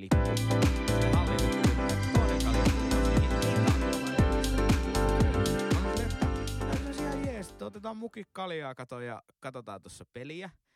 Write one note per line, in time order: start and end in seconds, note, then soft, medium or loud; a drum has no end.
0.11 0.69 A1 medium
0.11 0.30 G3 medium
0.11 0.30 C4 medium
0.11 8.22 C4 medium
0.11 0.30 D4 medium
0.11 0.30 E4 medium
0.11 0.30 B4 medium
0.11 8.21 G5 medium
0.11 4.15 B5 medium
0.11 2.13 D6 medium
0.11 kick loud
0.11 closed hi-hat medium
0.25 closed hi-hat soft
0.37 open hi-hat loud
0.50 0.85 G3 medium
0.50 0.85 C4 medium
0.50 0.85 D4 medium
0.50 0.85 E4 medium
0.50 0.85 B4 medium
0.50 closed hi-hat soft
0.62 kick loud
0.62 snare loud
0.62 closed hi-hat medium
0.76 closed hi-hat soft
0.87 1.29 A1 medium
0.87 1.24 G3 medium
0.87 1.24 C4 medium
0.87 1.24 D4 medium
0.87 1.24 E4 medium
0.87 1.24 B4 medium
0.87 open hi-hat loud
1.02 closed hi-hat medium
1.13 kick loud
1.13 closed hi-hat medium
1.27 1.35 A2 medium
1.27 1.75 G3 medium
1.27 1.75 C4 medium
1.27 1.75 D4 medium
1.27 1.75 E4 medium
1.27 1.75 B4 medium
1.27 closed hi-hat soft
1.39 1.48 A1 medium
1.39 open hi-hat loud
1.52 closed hi-hat soft
1.64 kick loud
1.64 snare loud
1.64 closed hi-hat medium
1.78 1.88 G3 medium
1.78 1.88 C4 medium
1.78 1.88 D4 medium
1.78 1.89 E4 medium
1.78 1.89 B4 medium
1.89 2.07 G1 medium
1.89 open hi-hat loud
2.03 closed hi-hat soft
2.14 2.72 A1 loud
2.14 2.33 G3 medium
2.14 2.33 C4 medium
2.14 2.33 D4 medium
2.14 2.34 E4 medium
2.14 2.34 B4 medium
2.14 4.16 E6 medium
2.14 kick loud
2.14 closed hi-hat medium
2.29 closed hi-hat soft
2.40 open hi-hat loud
2.54 2.88 G3 medium
2.54 2.89 C4 medium
2.54 2.89 D4 medium
2.54 2.89 E4 medium
2.54 2.89 B4 medium
2.54 closed hi-hat soft
2.66 kick loud
2.66 snare loud
2.66 closed hi-hat medium
2.79 closed hi-hat soft
2.91 3.23 A1 loud
2.91 3.27 G3 medium
2.91 3.27 C4 medium
2.91 3.27 D4 medium
2.91 3.27 E4 medium
2.91 3.27 B4 medium
2.91 open hi-hat loud
3.05 closed hi-hat soft
3.17 kick loud
3.17 closed hi-hat medium
3.30 3.38 A1 loud
3.30 3.78 G3 medium
3.30 3.78 C4 medium
3.30 3.78 D4 medium
3.30 3.78 E4 medium
3.30 3.78 B4 medium
3.30 closed hi-hat soft
3.42 3.51 A1 medium
3.42 open hi-hat loud
3.56 3.64 A2 medium
3.56 closed hi-hat soft
3.68 kick loud
3.68 snare loud
3.68 closed hi-hat medium
3.81 3.91 G3 medium
3.81 3.92 C4 medium
3.81 3.92 D4 medium
3.81 3.92 E4 medium
3.81 3.92 B4 medium
3.81 closed hi-hat soft
3.93 open hi-hat loud
4.07 closed hi-hat soft
4.18 4.76 G1 loud
4.18 4.37 G3 medium
4.18 4.37 C4 medium
4.18 4.37 D4 medium
4.18 4.37 F4 medium
4.18 4.37 A4 loud
4.18 8.21 F6 medium
4.18 kick loud
4.18 closed hi-hat medium
4.32 closed hi-hat soft
4.44 open hi-hat loud
4.57 4.92 G3 medium
4.57 4.92 C4 medium
4.57 4.92 D4 medium
4.57 4.92 F4 medium
4.57 4.92 A4 medium
4.57 closed hi-hat soft
4.69 kick loud
4.69 snare loud
4.69 closed hi-hat medium
4.83 closed hi-hat soft
4.94 5.35 G1 loud
4.94 5.30 G3 medium
4.94 5.30 C4 medium
4.94 5.31 D4 medium
4.94 5.31 F4 medium
4.94 5.31 A4 medium
4.94 open hi-hat loud
5.09 closed hi-hat soft
5.20 kick loud
5.20 closed hi-hat medium
5.33 5.42 G2 medium
5.33 5.81 G3 medium
5.33 5.81 C4 medium
5.33 5.81 D4 medium
5.33 5.82 F4 medium
5.33 5.82 A4 medium
5.33 closed hi-hat soft
5.46 5.55 G1 medium
5.46 open hi-hat loud
5.59 closed hi-hat soft
5.71 kick loud
5.71 snare loud
5.71 closed hi-hat medium
5.84 5.95 G3 medium
5.84 5.95 C4 medium
5.84 5.95 D4 medium
5.84 5.95 F4 medium
5.84 5.95 A4 medium
5.97 6.14 F1 medium
5.97 open hi-hat loud
6.10 closed hi-hat soft
6.21 6.79 G1 loud
6.21 6.40 G3 medium
6.21 6.40 C4 medium
6.21 6.40 D4 medium
6.21 6.40 F4 medium
6.21 6.41 A4 loud
6.21 kick loud
6.21 closed hi-hat medium
6.36 closed hi-hat soft
6.47 open hi-hat loud
6.60 6.95 G3 medium
6.60 6.95 C4 medium
6.60 6.95 D4 medium
6.60 6.95 F4 medium
6.60 6.96 A4 medium
6.60 closed hi-hat soft
6.73 kick loud
6.73 snare loud
6.73 closed hi-hat medium
6.87 closed hi-hat soft
6.98 7.30 G1 loud
6.98 7.34 G3 medium
6.98 7.34 C4 medium
6.98 7.34 D4 medium
6.98 7.34 F4 medium
6.98 7.34 A4 medium
6.98 open hi-hat loud
7.12 closed hi-hat soft
7.24 kick loud
7.24 closed hi-hat medium
7.37 7.45 G1 loud
7.37 7.47 G3 medium
7.37 7.47 C4 medium
7.37 7.47 D4 medium
7.37 7.47 F4 medium
7.37 7.47 A4 medium
7.37 closed hi-hat soft
7.49 7.58 G1 medium
7.49 7.85 G3 medium
7.49 7.85 C4 medium
7.49 7.85 D4 medium
7.49 7.85 F4 medium
7.49 7.85 G4 medium
7.49 open hi-hat loud
7.63 7.71 G2 medium
7.63 closed hi-hat soft
7.74 kick loud
7.74 snare loud
7.74 closed hi-hat medium
7.88 7.97 G3 medium
7.88 7.97 C4 medium
7.88 7.97 D4 medium
7.88 7.97 F4 medium
7.88 7.97 A4 medium
7.88 closed hi-hat soft
7.99 8.22 G3 loud
7.99 8.22 C4 medium
7.99 8.22 D4 medium
7.99 8.23 F4 medium
7.99 8.23 A4 loud
7.99 open hi-hat loud
8.14 closed hi-hat soft